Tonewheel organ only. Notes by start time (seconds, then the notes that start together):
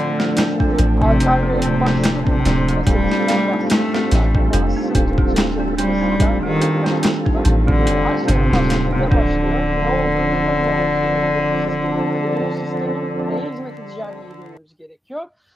Already playing: F3 C4 D4 A4
2.45 F3 C4 D4 C5
2.86 G3 C4 F4 A4
5.78 G3 C4 F4 C5
6.19 G3 C4 F4 A4
9.10 F3 C4 D4
9.14 A4